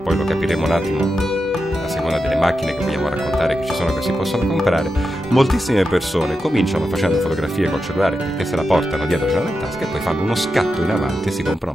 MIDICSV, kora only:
0, 0, Header, 1, 2, 480
1, 0, Start_track
1, 0, Key_signature, 1, "major"
1, 0, Tempo, 360360
1, 137, Time_signature, 12, 3, 24, 8
1, 15373, End_track
2, 0, Start_track
2, 0, Title_t, "Kora"
2, 0, Program_c, 0, 46
2, 0, Note_on_c, 0, 48, 74
2, 0, Note_on_c, 0, 55, 73
2, 0, Note_on_c, 0, 60, 77
2, 0, Note_on_c, 0, 67, 65
2, 130, Note_on_c, 0, 43, 75
2, 204, Note_off_c, 0, 48, 0
2, 204, Note_off_c, 0, 55, 0
2, 370, Note_on_c, 0, 74, 61
2, 847, Note_on_c, 0, 50, 71
2, 1090, Note_on_c, 0, 72, 66
2, 1291, Note_off_c, 0, 67, 0
2, 1310, Note_off_c, 0, 43, 0
2, 1326, Note_on_c, 0, 43, 81
2, 1569, Note_on_c, 0, 71, 65
2, 1641, Note_off_c, 0, 43, 0
2, 1641, Note_off_c, 0, 50, 0
2, 1649, Note_off_c, 0, 60, 0
2, 1809, Note_off_c, 0, 71, 0
2, 1814, Note_on_c, 0, 71, 64
2, 1846, Note_off_c, 0, 74, 0
2, 1894, Note_off_c, 0, 72, 0
2, 2054, Note_on_c, 0, 52, 65
2, 2290, Note_off_c, 0, 71, 0
2, 2295, Note_on_c, 0, 71, 68
2, 2532, Note_on_c, 0, 59, 73
2, 3011, Note_on_c, 0, 48, 81
2, 3077, Note_off_c, 0, 52, 0
2, 3091, Note_off_c, 0, 59, 0
2, 3091, Note_off_c, 0, 71, 0
2, 3260, Note_on_c, 0, 67, 65
2, 3731, Note_on_c, 0, 55, 81
2, 3968, Note_on_c, 0, 66, 61
2, 4048, Note_off_c, 0, 67, 0
2, 4197, Note_off_c, 0, 48, 0
2, 4213, Note_on_c, 0, 48, 83
2, 4446, Note_on_c, 0, 67, 68
2, 4677, Note_off_c, 0, 67, 0
2, 4682, Note_on_c, 0, 67, 63
2, 4762, Note_off_c, 0, 66, 0
2, 4921, Note_on_c, 0, 60, 76
2, 5155, Note_off_c, 0, 67, 0
2, 5161, Note_on_c, 0, 67, 68
2, 5385, Note_off_c, 0, 55, 0
2, 5401, Note_on_c, 0, 55, 71
2, 5883, Note_on_c, 0, 43, 82
2, 5949, Note_off_c, 0, 48, 0
2, 5949, Note_off_c, 0, 55, 0
2, 6117, Note_on_c, 0, 74, 61
2, 6593, Note_on_c, 0, 50, 71
2, 6840, Note_on_c, 0, 72, 61
2, 7042, Note_off_c, 0, 67, 0
2, 7051, Note_off_c, 0, 43, 0
2, 7067, Note_on_c, 0, 43, 70
2, 7315, Note_on_c, 0, 71, 57
2, 7386, Note_off_c, 0, 43, 0
2, 7386, Note_off_c, 0, 50, 0
2, 7395, Note_off_c, 0, 60, 0
2, 7549, Note_off_c, 0, 71, 0
2, 7554, Note_on_c, 0, 71, 62
2, 7592, Note_off_c, 0, 74, 0
2, 7634, Note_off_c, 0, 72, 0
2, 7790, Note_on_c, 0, 52, 69
2, 8026, Note_off_c, 0, 71, 0
2, 8032, Note_on_c, 0, 71, 58
2, 8273, Note_on_c, 0, 59, 74
2, 8745, Note_on_c, 0, 43, 84
2, 8824, Note_off_c, 0, 52, 0
2, 8990, Note_on_c, 0, 79, 57
2, 9462, Note_off_c, 0, 71, 0
2, 9467, Note_on_c, 0, 50, 67
2, 9468, Note_on_c, 0, 71, 56
2, 9953, Note_on_c, 0, 67, 62
2, 10180, Note_off_c, 0, 50, 0
2, 10195, Note_on_c, 0, 50, 73
2, 10195, Note_on_c, 0, 74, 60
2, 10231, Note_off_c, 0, 79, 0
2, 10438, Note_on_c, 0, 72, 59
2, 10518, Note_off_c, 0, 59, 0
2, 10518, Note_off_c, 0, 71, 0
2, 10677, Note_on_c, 0, 71, 59
2, 10903, Note_off_c, 0, 50, 0
2, 10919, Note_on_c, 0, 50, 77
2, 11165, Note_on_c, 0, 79, 57
2, 11621, Note_off_c, 0, 50, 0
2, 11636, Note_on_c, 0, 50, 79
2, 11641, Note_on_c, 0, 76, 62
2, 11671, Note_off_c, 0, 74, 0
2, 11707, Note_off_c, 0, 43, 0
2, 11763, Note_off_c, 0, 79, 0
2, 11768, Note_on_c, 0, 79, 63
2, 11834, Note_off_c, 0, 67, 0
2, 11892, Note_on_c, 0, 78, 63
2, 12008, Note_on_c, 0, 81, 66
2, 12020, Note_off_c, 0, 72, 0
2, 12121, Note_off_c, 0, 76, 0
2, 12127, Note_on_c, 0, 76, 75
2, 12240, Note_off_c, 0, 78, 0
2, 12246, Note_on_c, 0, 78, 66
2, 12314, Note_off_c, 0, 71, 0
2, 12326, Note_off_c, 0, 79, 0
2, 12363, Note_off_c, 0, 76, 0
2, 12365, Note_on_c, 0, 57, 72
2, 12369, Note_on_c, 0, 76, 60
2, 12486, Note_on_c, 0, 74, 66
2, 12607, Note_on_c, 0, 72, 67
2, 12727, Note_on_c, 0, 71, 64
2, 12838, Note_off_c, 0, 72, 0
2, 12843, Note_on_c, 0, 72, 74
2, 12969, Note_on_c, 0, 69, 65
2, 13081, Note_off_c, 0, 71, 0
2, 13082, Note_off_c, 0, 57, 0
2, 13086, Note_on_c, 0, 71, 60
2, 13087, Note_on_c, 0, 57, 71
2, 13166, Note_off_c, 0, 72, 0
2, 13166, Note_off_c, 0, 81, 0
2, 13207, Note_on_c, 0, 67, 65
2, 13287, Note_off_c, 0, 78, 0
2, 13328, Note_off_c, 0, 69, 0
2, 13333, Note_on_c, 0, 69, 66
2, 13444, Note_off_c, 0, 67, 0
2, 13449, Note_on_c, 0, 67, 68
2, 13561, Note_off_c, 0, 69, 0
2, 13566, Note_on_c, 0, 69, 59
2, 13688, Note_on_c, 0, 66, 67
2, 13746, Note_off_c, 0, 76, 0
2, 13767, Note_off_c, 0, 67, 0
2, 13802, Note_off_c, 0, 57, 0
2, 13803, Note_on_c, 0, 67, 65
2, 13807, Note_on_c, 0, 57, 75
2, 13924, Note_on_c, 0, 64, 60
2, 13962, Note_off_c, 0, 74, 0
2, 14035, Note_off_c, 0, 66, 0
2, 14040, Note_on_c, 0, 66, 66
2, 14120, Note_off_c, 0, 67, 0
2, 14167, Note_on_c, 0, 62, 65
2, 14282, Note_off_c, 0, 64, 0
2, 14287, Note_on_c, 0, 64, 69
2, 14402, Note_off_c, 0, 66, 0
2, 14407, Note_on_c, 0, 66, 60
2, 14533, Note_on_c, 0, 43, 80
2, 14601, Note_off_c, 0, 50, 0
2, 14724, Note_off_c, 0, 71, 0
2, 14771, Note_on_c, 0, 79, 62
2, 14851, Note_off_c, 0, 66, 0
2, 15257, Note_on_c, 0, 50, 72
2, 15258, Note_on_c, 0, 71, 68
2, 15321, Note_off_c, 0, 69, 0
2, 15373, Note_off_c, 0, 43, 0
2, 15373, Note_off_c, 0, 50, 0
2, 15373, Note_off_c, 0, 57, 0
2, 15373, Note_off_c, 0, 62, 0
2, 15373, Note_off_c, 0, 64, 0
2, 15373, Note_off_c, 0, 71, 0
2, 15373, Note_off_c, 0, 79, 0
2, 15373, End_track
0, 0, End_of_file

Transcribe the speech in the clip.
poi lo capiremo un attimo a seconda delle macchine che vogliamo raccontare che ci sono che si possono comprare, moltissime persone cominciano facendo fotografie col cellulare perché se la portano dietro ce l'hanno in tasca e poi fanno uno scatto in avanti e si comprano